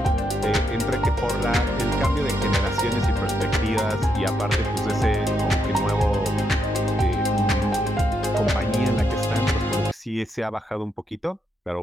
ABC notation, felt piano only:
X:1
M:4/4
L:1/16
Q:1/4=121
K:Ablyd
V:1 name="Felt piano"
g6 z2 b8 | c'6 b2 g6 b2 | a6 z2 g6 b2 | a6 z2 g6 g2 |
f3 e d2 c8- c2 |]